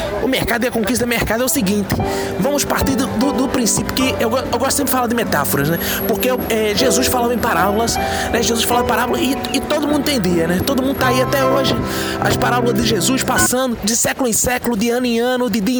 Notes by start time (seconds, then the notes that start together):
Already playing: E2 G3 B3 E4 E5
1.55 G1 G2
1.99 G3 B3 D4 G4 D5 G5
2.39 G3 B3 D4
2.79 G1 G2 A4 A5
3.20 G3 B3 D4 B4 G5 B5
3.62 G3 B3 D4
4.00 F#1 F#2 D5 A5 D6
4.41 A3 C4 D4
4.81 A3 C4 D4
5.22 G1 G2
5.62 G3 B3 G4
6.00 G3 B3 G4
6.38 E1 E2
6.77 G3 B3 E4 G4 B4 E5
7.19 G3 B3 G4
7.56 E1 E2 F#4 F#5
7.96 G3 B3 G4 E5 G5
8.34 G3 B3 G4
8.69 D#1 D#2 B4 F#5 B5
9.11 A3 B3 F#4
9.51 A3 B3 F#4
9.89 E1 E2
10.29 G3 B3 E4
10.67 G3 B3 E4
10.97 C2
11.03 C3 C5 G5 C6
11.40 G3 C4 E4 E5 C6 E6
11.80 G3 C4 E4
12.19 C2 C3
12.60 G3 C4 E4
12.99 G3 C4 E4
13.36 A1 A2 F#5 C6 F#6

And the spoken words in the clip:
O mercado e a conquista de mercado é o seguinte: vamos partir do, do, do princípio que eu, eu gosto sempre de falar de metáforas, né? Porque eu, é, Jesus falava em parábolas, né? Jesus falava em parábolas e, e todo mundo entendia, né? Todo mundo tá aí até hoje, as parábolas de Jesus passando de século em século, de ano em ano, de dia